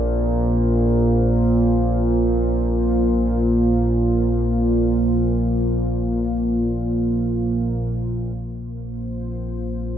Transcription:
0.00 8.33 A#1 medium
0.00 8.34 A#2 medium
0.00 8.35 F3 medium
0.00 8.36 A#3 medium
0.00 8.35 F4 medium
0.00 8.41 A4 medium
0.00 8.36 C5 medium
8.35 9.97 A#1 medium
8.35 9.97 A#2 medium
8.35 9.97 A#3 medium
8.86 9.97 C5 medium
8.97 9.97 F4 medium

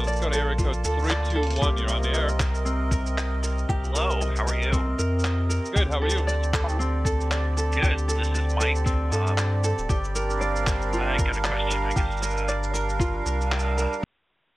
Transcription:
0.00 0.84 A#1 loud
0.00 2.32 A#3 medium
0.00 0.57 F4 medium
0.00 2.38 F4 medium
0.00 0.32 A4 medium
0.00 1.88 A#4 medium
0.00 1.62 D5 medium
0.00 1.62 A5 medium
0.00 shaker soft
0.07 1.09 D5 medium
0.07 shaker soft
0.12 shaker soft
0.16 shaker soft
0.22 shaker soft
0.33 0.83 A4 medium
0.33 shaker medium
0.58 1.62 F4 medium
0.58 kick medium
0.58 shaker soft
0.73 shaker soft
0.84 1.58 D2 medium
0.84 1.34 A4 medium
0.84 shaker medium
0.99 shaker soft
1.01 shaker soft
1.04 shaker soft
1.06 shaker soft
1.08 1.68 D5 medium
1.08 clap medium
1.08 shaker soft
1.10 shaker soft
1.25 shaker soft
1.30 closed hi-hat medium
1.35 1.67 A4 medium
1.43 closed hi-hat medium
1.47 closed hi-hat soft
1.50 closed hi-hat medium
1.53 closed hi-hat soft
1.56 closed hi-hat medium
1.62 3.65 C2 medium
1.62 5.75 C3 medium
1.62 2.65 G4 medium
1.62 kick loud
1.62 shaker soft
1.77 shaker soft
1.87 11.30 C4 medium
1.87 2.38 A#4 medium
1.87 5.76 D#5 medium
1.87 shaker medium
2.03 shaker soft
2.12 5.76 A#4 medium
2.12 3.16 D#5 medium
2.12 shaker soft
2.29 shaker soft
2.39 2.90 A#4 medium
2.39 kick loud
2.39 clap medium
2.39 shaker medium
2.55 shaker soft
2.65 4.72 C4 medium
2.65 shaker soft
2.91 3.42 A#4 medium
2.91 kick loud
2.91 shaker medium
3.06 shaker soft
3.17 4.20 D#5 medium
3.17 clap medium
3.17 shaker soft
3.43 3.94 A#4 medium
3.43 shaker medium
3.58 shaker soft
3.69 4.94 C2 medium
3.69 5.76 G4 medium
3.69 kick loud
3.69 shaker soft
3.84 shaker soft
3.95 4.45 A#4 medium
3.95 shaker medium
4.10 shaker soft
4.21 5.22 D#5 medium
4.21 shaker soft
4.36 shaker soft
4.47 4.97 A#4 medium
4.47 shaker medium
4.62 shaker soft
4.72 6.30 C4 medium
4.72 kick medium
4.72 shaker soft
4.98 5.59 F2 medium
4.98 5.48 A#4 medium
4.98 shaker medium
5.19 shaker soft
5.24 5.81 D#5 medium
5.24 clap medium
5.24 shaker soft
5.49 5.75 A#4 medium
5.49 shaker medium
5.65 shaker soft
5.76 7.78 D2 medium
5.76 9.89 D3 medium
5.76 7.82 G4 medium
5.76 kick loud
5.76 shaker soft
5.91 shaker soft
6.01 11.21 G4 medium
6.01 6.52 A4 medium
6.01 11.20 D5 medium
6.10 shaker medium
6.17 shaker soft
6.27 7.30 D5 medium
6.27 shaker soft
6.43 shaker soft
6.53 7.03 A4 medium
6.53 kick medium
6.53 clap medium
6.53 shaker medium
6.69 shaker soft
6.79 8.84 C4 medium
6.79 shaker soft
7.05 7.56 A4 medium
7.05 kick loud
7.05 shaker medium
7.20 shaker soft
7.31 7.82 D5 medium
7.31 clap medium
7.31 shaker soft
7.57 8.07 A4 medium
7.57 shaker medium
7.72 shaker soft
7.82 9.11 D2 loud
7.82 9.89 G4 medium
7.82 kick loud
7.82 shaker soft
7.98 shaker soft
8.08 8.59 A4 medium
8.08 shaker medium
8.24 shaker soft
8.34 9.37 D5 medium
8.34 shaker soft
8.49 shaker soft
8.60 9.11 A4 medium
8.60 shaker medium
8.75 shaker soft
8.85 9.89 C4 medium
8.85 kick loud
8.85 shaker soft
9.12 9.73 G2 medium
9.12 9.63 A4 medium
9.12 shaker medium
9.27 shaker soft
9.38 10.15 D5 medium
9.38 clap medium
9.38 shaker soft
9.64 9.95 A4 medium
9.64 shaker medium
9.78 9.87 D1 medium
9.78 shaker soft
9.89 11.92 G1 medium
9.89 14.03 G3 medium
9.89 10.92 G4 medium
9.89 kick loud
9.89 shaker soft
10.04 shaker soft
10.15 14.04 D4 medium
10.15 10.66 A#4 medium
10.15 shaker medium
10.29 14.03 A#4 medium
10.29 shaker soft
10.37 11.44 D5 medium
10.37 14.04 F5 medium
10.41 shaker soft
10.56 shaker soft
10.67 11.19 A#4 medium
10.67 kick loud
10.67 clap medium
10.67 shaker medium
10.82 shaker soft
10.93 12.99 F4 medium
10.93 shaker soft
11.18 11.44 A#4 medium
11.18 kick loud
11.18 shaker medium
11.33 shaker soft
11.44 11.70 D5 medium
11.44 clap medium
11.44 shaker soft
11.71 11.96 A#4 medium
11.71 shaker medium
11.91 shaker soft
11.96 13.21 G1 medium
11.96 12.22 G4 medium
11.96 kick loud
11.96 shaker soft
12.11 shaker soft
12.17 shaker soft
12.22 12.48 A#4 medium
12.22 shaker medium
12.30 shaker soft
12.37 shaker soft
12.48 12.73 D5 medium
12.48 shaker soft
12.63 shaker soft
12.74 13.25 A#4 medium
12.74 shaker medium
12.89 shaker soft
12.99 14.04 F4 medium
12.99 kick medium
12.99 shaker soft
13.25 13.87 C2 loud
13.25 13.77 A#4 medium
13.25 shaker medium
13.41 shaker soft
13.52 14.04 D5 medium
13.52 clap medium
13.59 shaker soft
13.77 14.03 A#4 medium
13.77 shaker medium
13.93 shaker soft

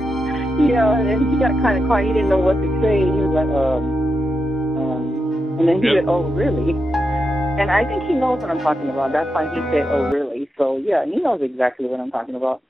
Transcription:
0.00 5.05 C2 medium
0.00 5.10 C3 medium
0.00 5.11 C4 medium
0.00 8.35 D#4 medium
0.00 1.59 G4 medium
0.00 6.33 A#4 medium
0.00 6.27 G5 medium
0.00 5.12 C6 medium
1.61 4.01 G4 soft
3.78 7.91 A#4 soft
5.11 8.30 C#2 medium
5.11 10.12 C3 medium
5.11 8.36 C#3 medium
5.11 10.12 G#3 medium
6.56 8.35 C5 medium
6.56 8.35 F5 medium
6.94 10.12 G#5 medium
8.34 10.12 E2 medium
8.51 10.12 B4 medium
8.99 10.12 F#5 medium
9.55 10.12 B3 medium
9.70 10.12 E6 medium
9.77 10.12 G#3 medium

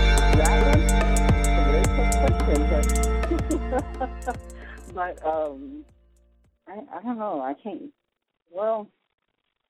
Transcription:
0.00 2.10 G1 medium
0.00 2.12 G3 medium
0.00 3.17 D4 medium
0.00 6.57 A4 medium
0.00 2.12 A#4 medium
0.00 3.71 F5 medium
0.18 closed hi-hat medium
0.18 high bongo soft
0.33 kick loud
0.33 high bongo medium
0.45 closed hi-hat loud
0.61 high bongo medium
0.73 kick loud
0.89 closed hi-hat medium
1.01 snare loud
1.17 closed hi-hat medium
1.29 kick loud
1.44 closed hi-hat medium
1.84 kick loud
1.84 closed hi-hat medium
2.12 6.54 A#1 medium
2.12 6.57 A#3 medium
2.12 closed hi-hat medium
2.28 kick loud
2.40 high bongo soft
2.55 closed hi-hat medium
2.55 high bongo medium
2.70 6.57 F4 medium
2.83 closed hi-hat soft
2.89 closed hi-hat medium
2.95 closed hi-hat medium
3.03 closed hi-hat medium
3.23 snare loud
3.39 kick loud
3.51 closed hi-hat medium
3.65 6.56 C5 medium
3.79 kick loud
3.79 closed hi-hat medium
3.94 high bongo soft
4.04 6.57 D5 medium
4.22 closed hi-hat soft
4.25 closed hi-hat soft
4.30 closed hi-hat soft
4.34 kick loud
4.34 closed hi-hat soft
4.40 closed hi-hat soft
4.44 closed hi-hat soft
4.50 closed hi-hat medium
4.62 high bongo soft
4.78 closed hi-hat soft
4.78 high bongo medium
4.80 closed hi-hat soft
4.84 closed hi-hat soft
4.86 closed hi-hat soft
4.88 kick loud
4.88 closed hi-hat soft
5.05 high bongo soft
5.18 closed hi-hat medium
5.33 kick loud
5.45 snare loud
5.45 closed hi-hat medium
5.89 kick loud
5.89 closed hi-hat soft
6.17 closed hi-hat medium
6.44 kick loud
6.44 closed hi-hat soft

